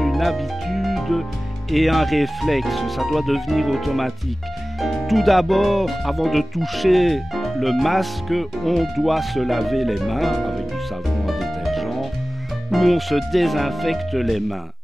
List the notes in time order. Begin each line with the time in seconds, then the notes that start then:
Already playing: C#2 A#3 C4 D#4 F4 A#5
0.14 G#5
0.24 F2 D#5, hi-hat pedal, ride
0.49 G5, ride
0.61 C#2 F5, hi-hat pedal, ride
0.84 F5, ride
0.96 A#1 G#3 C4 D4 G4 G5, ride
1.32 G#1, hi-hat pedal, ride
1.56 ride
1.69 C2, ride
1.92 G5, snare, ride
2.05 D#2
2.29 G#5, ride
2.41 A#1 A#5, hi-hat pedal, ride
2.62 A#3 C4 F4 G4 G#5, snare, ride
2.76 C#2 G5, hi-hat pedal, ride
2.99 A#5, ride
3.13 C2, ride
3.25 A#1
3.35 G#1 F#5
3.48 E2 A3 D4 D#4 G4 E5, ride
3.73 A#3 C4 E4 G#4, ride
3.85 G#2, hi-hat pedal, ride
4.09 ride
4.21 D#2, ride
4.43 F5
4.57 D2, hi-hat pedal, ride
4.79 A#3 D4 D#4 G4 G5, ride
4.93 C2, hi-hat pedal, ride
5.16 F5, ride
5.27 D#2 D#5, ride
5.50 A#3 C#4 F4 G4 C5
5.63 A#1 C#5, hi-hat pedal, ride
5.87 F5, snare, ride
6.00 C#2, hi-hat pedal
6.23 A#3 C4 D#4 G4, muted upright bass stroke, ride
6.36 G#2, ride
6.61 F5
6.72 F2 A#3 C4 D#4 G4, hi-hat pedal, ride
6.84 D#2
6.94 C2 G5, ride
7.08 D#2, hi-hat pedal, ride
7.31 G#3 C4 D4 F4 F5, muted upright bass stroke
7.43 A#2 D#5, ride
7.66 F5
7.79 G#2 G#3 C4 D4 F4 G#5, hi-hat pedal, ride
8.05 ride
8.16 F2, ride
8.53 D#2 G3 A#3 D4 F4, ride
8.76 F5, kick, ride
8.89 D2, hi-hat pedal
9.16 G5
9.25 A#1 G5, hi-hat pedal, ride
9.49 A#3 B3 D#4 F4 F5
9.61 G1 D#5, ride
9.87 B4
9.97 G#1 C#5, hi-hat pedal, ride
10.20 A#3 B3 D#4 F4 F5, ride
10.33 A#1, hi-hat pedal, ride
10.57 ride
10.69 C2 C5, ride
10.92 muted upright bass stroke
11.04 D2 A#3 D4 D#4 G4, hi-hat pedal, ride
11.28 D5, ride
11.41 D#2 F5, hi-hat pedal, ride
11.65 D#5, kick, ride
11.76 G2 A#3 D4 D#4 G4
11.90 snare
12.02 snare
12.12 C3, ride
12.49 A#2 D5, hi-hat pedal, ride
12.72 F2 G#3 C4 D#4 G4 F5, ride
12.85 F2, ride
13.07 F5
13.21 D2, hi-hat pedal, ride
13.42 G#3 C4 D#4 G4 G5, muted upright bass stroke, snare, ride
13.55 D#2 F5, hi-hat pedal, ride
13.79 F5
13.92 F2 D#5, ride
14.28 G2, hi-hat pedal, ride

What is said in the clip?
une habitude et un réflexe, ça doit devenir automatique. Tout d'abord, avant de toucher le masque, on doit se laver les mains avec du savon, un détergent, ou on se désinfecte les mains.